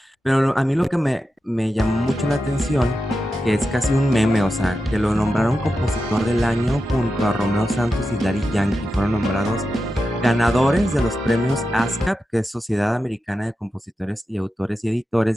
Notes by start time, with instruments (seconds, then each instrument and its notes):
1.78 fingered electric bass F1, grand piano G#3 F4 G4 D#5, tonewheel organ G#3 F4 G4 D#5, kick, closed hi-hat
2.08 snare, closed hi-hat
2.18 grand piano G#3 F4 G4 D5
2.25 grand piano D#5
2.30 fingered electric bass C2, closed hi-hat
2.46 tonewheel organ G4 D#5
2.60 tonewheel organ G#4 F5, kick, snare, closed hi-hat
2.71 tonewheel organ G4 D#5
2.80 fingered electric bass G#1, grand piano G#2 C4 F#4 G#4 D#5, tonewheel organ A#3 F#4 G#4 D#5, kick, closed hi-hat
2.87 tonewheel organ C4
3.09 grand piano C4 F#4 G#4 A#4, snare, closed hi-hat
3.32 fingered electric bass F#1, tonewheel organ F#4 D#5, grand piano C5 F5, closed hi-hat
3.48 tonewheel organ G#4 F5
3.62 tonewheel organ A#4 F#5, grand piano D#5 G#5, kick, snare, closed hi-hat
3.72 tonewheel organ C5 G#5, grand piano C5 F#5
3.82 fingered electric bass C#2, grand piano C#3 C#4 F4 C5 D#5, tonewheel organ C#4 F4 C5 D#5, kick, closed hi-hat
4.12 snare, closed hi-hat
4.23 grand piano C#4 F4 C5 E5
4.31 grand piano F5
4.35 fingered electric bass G#1, closed hi-hat
4.64 kick, snare, closed hi-hat
4.86 fingered electric bass C2, kick, snare
5.07 tonewheel organ G4
5.15 tonewheel organ C4 F4 G#4, high tom
5.26 grand piano F5 A#5
5.37 fingered electric bass G1, grand piano D#5 G#5, mid tom
5.51 tonewheel organ C5 G#5, grand piano C#5 G5, mid tom
5.59 tonewheel organ A4
5.64 tonewheel organ G#4 A#4 F5, grand piano C5 F5, floor tom
5.76 tonewheel organ D#4 C5, grand piano A#4 D#5, floor tom
5.87 fingered electric bass F1, grand piano G#3 F4 G4 D#5, tonewheel organ G#3 D#4 F4 G4 C5, kick, crash
6.17 snare, closed hi-hat
6.37 fingered electric bass G1, tonewheel organ A#4, kick, closed hi-hat
6.68 tonewheel organ C4 D#4 G#4, kick, snare, closed hi-hat
6.89 fingered electric bass G#1, grand piano G#2 G#3 D#4 F#4 C5, tonewheel organ F#3 A#3 C4, kick, closed hi-hat
7.18 grand piano G#3 D#4 F#4 C5, tonewheel organ D#4 F#4 A#4, snare, closed hi-hat
7.41 fingered electric bass A#1, grand piano G#3 D#4 F#4 C5, closed hi-hat
7.69 fingered electric bass C2, tonewheel organ C5, snare, closed hi-hat
7.91 fingered electric bass C#2, grand piano C3 C#3 D#4 F4 C#5, tonewheel organ F4 G#4 C#5, kick, closed hi-hat
8.20 snare, closed hi-hat
8.41 fingered electric bass D#2, tonewheel organ D#4 F4 A#4, kick, closed hi-hat
8.71 tonewheel organ C3 F3 D#4, kick, snare, closed hi-hat
8.82 tonewheel organ G#4
8.94 fingered electric bass C#2, tonewheel organ G#3 D#4 G4, kick, closed hi-hat
9.23 grand piano C4 D#4 F4 C#5, tonewheel organ D#4 F4 A#4, snare, closed hi-hat
9.45 fingered electric bass G1, grand piano C3 D#4 F4 C#5, closed hi-hat
9.74 fingered electric bass G#1, tonewheel organ C5, snare, closed hi-hat
9.95 fingered electric bass A#1, grand piano A#2 A#3 D4 G#4 C5, tonewheel organ G#3 C4 D4 F4 G#4 D5, kick, closed hi-hat
10.25 snare, closed hi-hat
10.47 fingered electric bass F2, kick, closed hi-hat
10.77 kick, snare, closed hi-hat
10.98 fingered electric bass C2, grand piano C3 A#3 E4 G4 C5, tonewheel organ G3 A#3 E4 G4 A#4, kick, closed hi-hat
11.27 tonewheel organ A#3 E4 G4, grand piano A#3 E4 G4 A#4, snare, closed hi-hat
11.49 fingered electric bass G#1, grand piano A#3 E4 G4 A#4, closed hi-hat
11.78 fingered electric bass A#1, tonewheel organ C4 F4 G#4, snare, closed hi-hat
12.00 fingered electric bass C2, grand piano C3 G3 C4 F4 C5, tonewheel organ G#3 C4 F4, kick, closed hi-hat